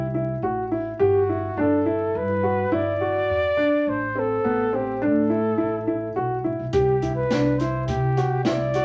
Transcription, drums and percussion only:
6.73 kick loud
6.73 closed hi-hat medium
7.02 kick medium
7.02 closed hi-hat medium
7.31 snare loud
7.31 closed hi-hat medium
7.60 snare soft
7.60 closed hi-hat medium
7.88 kick medium
7.88 closed hi-hat medium
8.17 snare soft
8.17 closed hi-hat medium
8.45 snare loud
8.45 closed hi-hat medium
8.74 snare soft
8.74 closed hi-hat medium

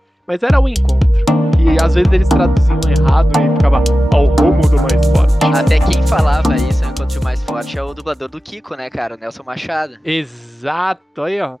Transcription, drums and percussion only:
0.50 kick loud
0.76 closed hi-hat medium
0.89 closed hi-hat soft
1.02 kick loud
1.28 closed hi-hat medium
1.53 kick loud
1.79 closed hi-hat medium
2.05 kick loud
2.31 closed hi-hat medium
2.57 kick loud
2.83 closed hi-hat medium
2.96 closed hi-hat soft
3.08 kick loud
3.34 closed hi-hat medium
3.60 kick loud
3.86 closed hi-hat medium
4.12 kick loud
4.38 closed hi-hat medium
4.63 kick loud
4.63 shaker medium
4.77 shaker soft
4.89 closed hi-hat medium
5.03 closed hi-hat soft
5.03 shaker medium
5.15 kick loud
5.15 shaker medium
5.29 shaker soft
5.41 closed hi-hat medium
5.55 shaker medium
5.67 kick loud
5.67 shaker medium
5.81 shaker soft
5.93 closed hi-hat medium
6.07 shaker medium
6.19 kick loud
6.19 shaker medium
6.33 shaker soft
6.45 closed hi-hat medium
6.58 shaker medium
6.71 kick loud
6.71 shaker medium
6.83 shaker soft
6.97 closed hi-hat medium
7.10 closed hi-hat soft
7.10 shaker medium
7.22 kick loud
7.22 shaker medium
7.36 shaker soft
7.48 closed hi-hat medium
7.62 shaker medium
7.74 kick loud
7.74 shaker medium
7.87 shaker soft
8.00 closed hi-hat medium
8.13 shaker medium
8.26 kick loud
8.26 shaker medium
8.40 shaker soft
8.52 closed hi-hat medium
8.65 shaker medium

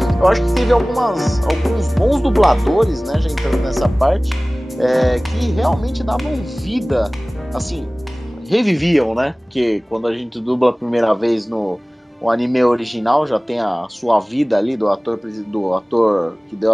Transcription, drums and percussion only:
0.01 low bongo medium
0.01 shaker medium
0.10 kick loud
0.25 shaker soft
0.48 shaker medium
0.57 finger snap loud
0.80 low bongo medium
0.95 shaker medium
1.19 shaker soft
1.27 kick medium
1.42 shaker medium
1.50 finger snap loud
1.65 low bongo medium
1.65 shaker soft
1.89 shaker medium
1.97 kick loud
2.12 shaker soft
2.35 low bongo medium
2.35 shaker medium
2.44 finger snap loud
2.59 shaker soft
2.67 low bongo medium
2.82 kick medium
2.82 shaker medium
3.05 shaker soft
3.14 kick loud
3.29 shaker medium
3.38 finger snap loud
3.53 low bongo medium
3.53 shaker soft
3.77 low bongo medium
3.77 shaker medium
3.85 kick loud
4.00 shaker soft
4.23 shaker medium
4.32 finger snap loud
4.70 shaker medium
4.94 shaker soft
5.02 kick loud
5.17 shaker medium
5.25 finger snap loud
5.41 shaker soft
5.64 shaker medium
5.72 kick loud
5.88 shaker soft
6.11 shaker medium
6.19 finger snap loud
6.35 shaker soft
6.58 kick medium
6.58 shaker medium
6.81 shaker soft
6.90 kick loud
7.05 shaker medium
7.13 finger snap loud
7.28 kick medium
7.28 shaker soft
7.52 shaker medium
7.60 kick loud
7.75 shaker soft
7.99 shaker medium
8.07 finger snap loud
8.45 shaker medium
8.69 shaker soft
8.77 kick loud
8.93 shaker medium
9.01 finger snap loud
9.16 shaker soft
9.39 shaker medium
9.48 kick loud
9.63 shaker soft
9.86 shaker soft
9.95 finger snap loud
10.10 shaker soft
10.33 kick medium
10.33 shaker soft
10.57 shaker soft
10.65 kick loud
10.80 shaker soft
10.89 finger snap loud
11.03 kick medium
11.03 shaker soft
11.27 shaker soft

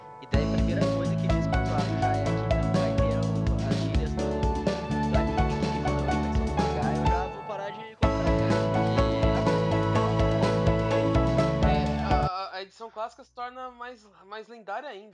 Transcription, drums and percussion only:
0.34 kick loud
0.34 crash medium
0.58 kick medium
0.58 closed hi-hat medium
0.69 closed hi-hat medium
0.81 snare loud
0.81 tambourine medium
0.93 closed hi-hat soft
1.05 closed hi-hat medium
1.18 closed hi-hat medium
1.30 kick medium
1.30 closed hi-hat medium
1.54 kick medium
1.54 closed hi-hat medium
1.66 snare soft
1.66 closed hi-hat medium
1.78 snare medium
1.78 tambourine medium
2.02 closed hi-hat medium
2.14 closed hi-hat soft
2.26 closed hi-hat medium
2.50 kick medium
2.50 closed hi-hat medium
2.63 closed hi-hat medium
2.74 snare loud
2.74 tambourine medium
2.98 kick medium
2.98 closed hi-hat medium
3.11 closed hi-hat medium
3.23 closed hi-hat medium
3.35 closed hi-hat soft
3.47 kick medium
3.47 closed hi-hat medium
3.59 snare soft
3.59 closed hi-hat soft
3.71 snare loud
3.71 tambourine medium
3.83 closed hi-hat soft
3.94 kick loud
3.94 closed hi-hat medium
4.06 closed hi-hat soft
4.19 closed hi-hat medium
4.31 closed hi-hat soft
4.43 kick medium
4.43 closed hi-hat medium
4.55 closed hi-hat medium
4.67 snare loud
4.67 tambourine medium
4.91 closed hi-hat medium
5.03 closed hi-hat soft
5.14 kick medium
5.14 closed hi-hat medium
5.27 closed hi-hat soft
5.38 kick medium
5.38 closed hi-hat medium
5.50 snare soft
5.50 closed hi-hat soft
5.63 snare loud
5.63 tambourine medium
5.75 closed hi-hat soft
5.88 closed hi-hat medium
5.99 closed hi-hat soft
6.11 closed hi-hat medium
6.23 closed hi-hat soft
6.35 kick medium
6.35 closed hi-hat medium
6.47 closed hi-hat medium
6.59 snare loud
6.59 tambourine medium
6.70 closed hi-hat soft
6.82 closed hi-hat medium
6.95 closed hi-hat medium
7.06 kick loud
7.06 crash medium
8.03 kick loud
8.03 crash medium
8.27 kick medium
8.27 ride medium
8.39 ride soft
8.50 snare loud
8.50 ride medium
8.50 tambourine medium
8.74 ride medium
8.87 ride soft
8.99 kick medium
8.99 ride medium
9.12 ride soft
9.22 kick loud
9.22 ride soft
9.35 snare soft
9.35 ride soft
9.46 snare medium
9.46 ride medium
9.46 tambourine medium
9.59 ride soft
9.71 ride medium
9.83 ride soft
9.95 ride medium
10.19 kick medium
10.19 ride medium
10.31 ride soft
10.42 snare loud
10.42 ride medium
10.42 tambourine medium
10.54 ride soft
10.66 kick loud
10.66 ride medium
10.79 ride soft
10.90 ride medium
11.14 kick medium
11.14 ride soft
11.27 snare soft
11.27 ride soft
11.38 snare loud
11.38 ride medium
11.38 tambourine medium
11.63 kick loud
11.63 ride medium
11.74 ride soft
11.86 ride medium
11.99 ride soft
12.11 kick medium
12.11 ride medium
12.22 ride soft

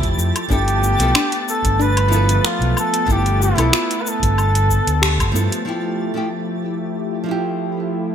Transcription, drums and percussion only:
0.03 kick loud
0.03 closed hi-hat soft
0.19 cabasa medium
0.36 closed hi-hat medium
0.36 cabasa soft
0.36 low woodblock medium
0.50 kick loud
0.50 cabasa soft
0.68 closed hi-hat soft
0.68 cabasa soft
0.83 cabasa medium
1.00 closed hi-hat medium
1.00 cabasa soft
1.15 finger snap loud
1.15 cabasa soft
1.15 low woodblock medium
1.32 closed hi-hat soft
1.48 cabasa medium
1.64 kick loud
1.64 closed hi-hat medium
1.64 cabasa soft
1.81 cabasa soft
1.97 closed hi-hat soft
1.97 low woodblock medium
2.12 cabasa medium
2.29 closed hi-hat medium
2.29 cabasa soft
2.45 finger snap loud
2.45 cabasa soft
2.62 closed hi-hat soft
2.77 cabasa medium
2.77 low woodblock medium
2.94 closed hi-hat medium
2.94 cabasa soft
3.08 kick loud
3.08 cabasa soft
3.26 closed hi-hat soft
3.26 cabasa soft
3.42 cabasa medium
3.58 closed hi-hat medium
3.58 cabasa soft
3.58 low woodblock medium
3.73 finger snap loud
3.73 cabasa soft
3.91 closed hi-hat soft
3.91 cabasa soft
4.06 cabasa medium
4.22 kick loud
4.22 closed hi-hat medium
4.22 cabasa soft
4.38 cabasa soft
4.38 low woodblock medium
4.55 closed hi-hat soft
4.55 cabasa soft
4.69 kick medium
4.69 cabasa medium
4.87 closed hi-hat medium
4.87 cabasa soft
5.03 finger snap loud
5.03 cabasa soft
5.19 kick loud
5.19 closed hi-hat soft
5.19 cabasa soft
5.19 low woodblock medium
5.36 cabasa medium
5.52 closed hi-hat medium
5.52 cabasa soft

